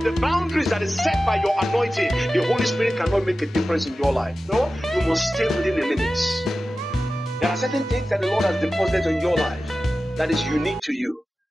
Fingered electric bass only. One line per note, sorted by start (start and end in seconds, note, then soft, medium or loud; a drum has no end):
0.00 0.15 D2 loud
0.17 0.64 E2 medium
0.65 1.12 F#2 loud
1.14 1.43 E2 medium
1.46 muted fingered electric bass stroke soft
1.61 2.08 G#2 loud
2.10 2.57 B2 medium
2.58 3.05 A2 loud
3.07 3.54 G#2 loud
3.55 3.85 F#2 loud
3.88 muted fingered electric bass stroke soft
4.04 4.50 E2 medium
4.52 4.99 D2 medium
5.00 5.47 B1 medium
5.49 5.78 D2 medium
5.97 6.44 E2 medium
6.45 6.92 G#2 medium
6.94 7.41 B2 medium
7.42 7.89 A2 medium
7.91 8.38 G#2 medium
8.39 8.86 F#2 medium
8.88 9.34 E2 medium
9.36 9.83 D2 loud
9.85 10.31 B1 medium
10.32 10.79 A1 medium